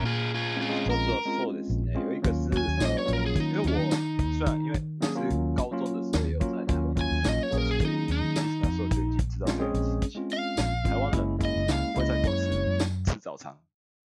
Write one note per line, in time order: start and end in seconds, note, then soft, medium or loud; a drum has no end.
0.03 0.87 A#2 medium
0.03 0.30 F4 medium
0.03 0.31 G#4 medium
0.34 0.58 F4 medium
0.34 0.60 G#4 medium
0.56 0.68 G#3 medium
0.56 0.68 C4 medium
0.56 0.69 C#4 medium
0.56 0.69 F4 medium
0.61 0.85 F4 medium
0.61 0.87 G#4 medium
0.69 1.15 G#3 medium
0.69 1.15 C4 medium
0.69 1.16 C#4 medium
0.69 1.16 F4 medium
0.86 1.12 A#1 medium
0.90 1.42 A#4 medium
1.26 1.82 G#3 medium
1.26 1.82 C4 medium
1.26 1.83 C#4 medium
1.26 1.83 F4 medium
1.70 1.95 A#1 medium
1.95 2.18 G#3 medium
1.95 2.18 C4 medium
1.95 2.19 C#4 medium
1.95 2.19 F4 medium
2.22 2.63 D#2 medium
2.22 2.46 F#3 medium
2.22 2.46 A#3 medium
2.22 2.46 C#4 medium
2.22 2.47 F4 medium
2.22 kick loud
2.22 closed hi-hat medium
2.50 2.74 F#3 medium
2.50 2.74 A#3 medium
2.50 2.74 C#4 medium
2.50 2.75 F#4 medium
2.50 kick medium
2.50 closed hi-hat medium
2.57 2.82 G#5 medium
2.67 2.80 D#2 medium
2.77 2.93 A#1 medium
2.77 3.01 F#3 medium
2.77 3.01 A#3 medium
2.77 3.02 C#4 medium
2.77 3.02 F4 medium
2.77 snare loud
2.77 closed hi-hat medium
2.77 tambourine loud
2.85 2.96 D#5 medium
2.98 3.10 C#5 medium
3.05 3.34 A#1 medium
3.05 3.95 F#3 medium
3.05 3.95 A#3 medium
3.05 3.96 C#4 medium
3.05 3.96 F4 medium
3.05 closed hi-hat medium
3.13 3.24 A#4 medium
3.26 3.38 G#4 medium
3.36 3.61 D#3 medium
3.36 kick medium
3.36 closed hi-hat medium
3.40 3.65 D#4 medium
3.64 3.77 D#2 medium
3.64 closed hi-hat medium
3.68 4.74 D#4 medium
3.78 4.20 D#3 medium
3.91 snare loud
3.91 closed hi-hat medium
3.91 tambourine loud
4.19 4.45 D#2 medium
4.19 kick medium
4.19 closed hi-hat medium
4.46 5.32 D#3 loud
4.46 kick loud
4.46 closed hi-hat medium
4.74 kick medium
4.74 closed hi-hat medium
5.01 5.13 F#3 medium
5.01 5.13 A#3 medium
5.01 5.13 C#4 medium
5.01 5.14 G#4 loud
5.01 snare loud
5.01 closed hi-hat medium
5.01 tambourine loud
5.15 5.60 F#3 medium
5.15 5.60 A#3 medium
5.15 5.61 C#4 medium
5.15 5.61 F4 loud
5.30 5.56 D#2 medium
5.30 closed hi-hat medium
5.58 kick medium
5.58 closed hi-hat medium
5.71 6.27 F#3 medium
5.71 6.27 A#3 medium
5.71 6.28 C#4 medium
5.71 6.28 F4 loud
5.86 closed hi-hat medium
6.13 6.39 D#2 medium
6.13 snare loud
6.13 closed hi-hat medium
6.13 tambourine loud
6.40 6.63 F#3 medium
6.40 6.63 A#3 medium
6.40 6.63 C#4 medium
6.40 6.64 F4 loud
6.40 kick medium
6.40 closed hi-hat medium
6.67 7.08 D#2 medium
6.67 6.90 F#3 medium
6.67 6.91 A#3 medium
6.67 6.91 C#4 medium
6.67 6.91 F4 medium
6.67 kick loud
6.67 closed hi-hat medium
6.95 7.18 F#3 medium
6.95 7.18 A#3 medium
6.95 7.19 C#4 medium
6.95 7.19 F4 medium
6.95 kick medium
6.95 closed hi-hat soft
7.01 7.26 G#5 medium
7.11 7.24 D#2 medium
7.23 7.38 A#1 medium
7.23 7.46 F#3 medium
7.23 7.46 A#3 medium
7.23 7.47 C#4 medium
7.23 7.47 F4 medium
7.23 snare medium
7.23 closed hi-hat medium
7.23 tambourine medium
7.29 7.43 D#5 medium
7.43 7.58 C#5 medium
7.51 7.78 A#1 medium
7.51 8.40 F#3 medium
7.51 8.41 A#3 medium
7.51 8.41 C#4 medium
7.51 8.41 G#4 medium
7.51 closed hi-hat medium
7.58 7.69 A#4 medium
7.71 7.82 G#4 medium
7.80 8.06 D#3 medium
7.80 kick medium
7.80 closed hi-hat medium
7.85 8.09 D#4 medium
8.08 8.21 D#2 medium
8.08 9.18 D#4 medium
8.08 closed hi-hat medium
8.22 8.65 D#3 medium
8.36 snare loud
8.36 closed hi-hat medium
8.36 tambourine loud
8.63 8.89 F2 medium
8.63 kick medium
8.63 closed hi-hat medium
8.91 9.70 A#1 medium
8.91 kick loud
8.91 closed hi-hat medium
9.19 kick medium
9.19 closed hi-hat medium
9.45 9.57 G#3 medium
9.45 9.57 C4 medium
9.45 9.58 C#4 medium
9.45 9.58 F4 medium
9.45 snare loud
9.45 closed hi-hat medium
9.45 tambourine loud
9.59 10.04 G#3 medium
9.59 10.04 C4 medium
9.59 10.05 C#4 medium
9.59 10.05 G#4 loud
9.74 10.00 A#1 medium
9.74 closed hi-hat medium
10.02 kick medium
10.02 closed hi-hat medium
10.15 10.71 G#3 medium
10.15 10.71 C4 medium
10.15 10.72 C#4 medium
10.15 10.72 F4 medium
10.30 11.12 F5 medium
10.30 closed hi-hat medium
10.57 10.83 A#1 medium
10.57 snare medium
10.57 closed hi-hat medium
10.57 tambourine loud
10.84 11.10 G#1 medium
10.84 11.07 G#3 medium
10.84 11.07 C4 medium
10.84 11.07 C#4 medium
10.84 11.08 F4 medium
10.84 kick medium
10.84 closed hi-hat soft
11.11 11.52 F#1 medium
11.11 11.34 G#3 medium
11.11 11.35 A#3 medium
11.11 11.35 C#4 medium
11.11 11.35 E4 loud
11.11 kick loud
11.11 closed hi-hat medium
11.38 11.62 G#3 medium
11.38 11.62 A#3 medium
11.38 11.63 C#4 medium
11.38 11.63 E4 medium
11.38 kick medium
11.38 closed hi-hat medium
11.45 11.70 D#5 medium
11.55 11.68 F#1 medium
11.67 11.81 C#2 medium
11.67 11.90 G#3 medium
11.67 11.90 A#3 medium
11.67 11.91 C#4 medium
11.67 11.91 E4 medium
11.67 snare medium
11.67 closed hi-hat medium
11.67 tambourine medium
11.72 11.97 F5 medium
11.94 12.22 C#2 medium
11.94 12.84 G#3 medium
11.94 12.84 A#3 medium
11.94 12.85 C#4 medium
11.94 12.85 E4 medium
11.94 closed hi-hat medium
12.00 12.25 D#5 medium
12.24 12.50 F#2 medium
12.24 12.80 C#5 medium
12.24 kick medium
12.24 closed hi-hat medium
12.51 12.65 F#1 medium
12.51 closed hi-hat medium
12.66 13.09 F#2 medium
12.79 snare loud
12.79 closed hi-hat medium
12.79 tambourine medium
13.07 13.14 F#1 medium
13.07 kick medium
13.07 closed hi-hat medium